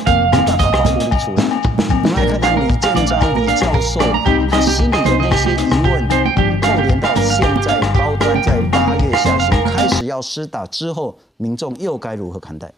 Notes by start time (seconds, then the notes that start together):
0.06 F1 A#3 C4 F5, muted steel-string acoustic guitar stroke, kick, closed hi-hat, shekere
0.32 A#3 C4, cross-stick, closed hi-hat, high conga, low agogo, shekere
0.46 F1, closed hi-hat, shekere
0.58 D#5, kick, closed hi-hat, shekere
0.73 C2, cross-stick, low agogo
0.85 A#3 C4, closed hi-hat, high conga, low conga, shekere
1.00 closed hi-hat
1.11 kick, low agogo, shekere
1.37 C4, snare, high conga, shekere
1.41 A#3
1.51 low agogo, shekere
1.63 kick, mid tom, shekere
1.78 snare, high conga, low conga
1.89 C4, kick, low conga, low agogo, shekere
1.93 A#3
2.03 snare, high conga, shekere
2.16 A#1 F3 A#3 D4 A#4, kick, shekere
2.30 shekere
2.42 A#3 D4 F5, cross-stick, closed hi-hat, low agogo, shekere
2.56 A#4, high conga, shekere
2.68 kick, shekere
2.83 F5, cross-stick, low agogo, shekere
2.95 A#1 A#3 D4 D5, closed hi-hat, high conga, low conga, shekere
3.08 F5, shekere
3.21 A#4, kick, cross-stick, low agogo, shekere
3.35 A#4, high conga
3.47 A#3 D4 F5, closed hi-hat, shekere
3.61 A#1, cross-stick, low agogo, shekere
3.73 A#4, kick, shekere
3.99 A#3 D4 D5, cross-stick, closed hi-hat, low conga, low agogo, shekere
4.14 A#5, high conga, shekere
4.25 C2 G3 C4 D#4 G4, kick, shekere
4.40 shekere
4.52 C4 D#4 D#5, cross-stick, closed hi-hat, low agogo, shekere
4.66 G4, high conga, shekere
4.78 kick, shekere
4.92 D#5, cross-stick, low agogo, shekere
5.04 C2 C4 D#4 C5, closed hi-hat, high conga, low conga, shekere
5.19 D#5, shekere
5.31 G4, kick, cross-stick, low agogo, shekere
5.45 G4, high conga
5.57 C4 D#4, muted clean electric guitar stroke, closed hi-hat, shekere
5.71 C2, cross-stick, low agogo, shekere
5.84 G4, kick, shekere
6.09 C4 D#4 C5, closed hi-hat, low conga, low agogo, shekere
6.25 G5, high conga, shekere
6.36 G1 F3 D4 G4, muted steel-string acoustic guitar stroke, kick, shekere
6.50 shekere
6.62 A#3 D4 F5, cross-stick, closed hi-hat, low agogo, shekere
6.76 G4, high conga, shekere
6.89 kick, shekere
7.03 F5, cross-stick, low agogo, shekere
7.15 G1 A#3 D4 A#4, closed hi-hat, high conga, low conga, shekere
7.29 F5, shekere
7.41 G4, kick, cross-stick, low agogo, shekere
7.56 G4, high conga
7.67 A#3 D4 F5, closed hi-hat, shekere
7.81 G1, cross-stick, low agogo, shekere
7.95 G4, kick, shekere
8.20 A#3 D4 A#4, cross-stick, closed hi-hat, low conga, low agogo, shekere
8.34 G5, high conga, shekere
8.46 F1 F3 A#3 C4, muted clean electric guitar stroke, kick, shekere
8.61 low conga
8.73 A#3 C4 F5, cross-stick, closed hi-hat, low agogo, shekere
8.87 A#4, high conga
8.99 kick, shekere
9.13 F5, cross-stick, low agogo, shekere
9.24 F1 A#3 C4 C5, closed hi-hat, high conga, low conga, shekere
9.40 F5
9.52 A#4, kick, cross-stick, low agogo, shekere
9.65 A#4, high conga, shekere
9.77 A#3 C4 F5, closed hi-hat, shekere
9.92 F1, cross-stick, low agogo, shekere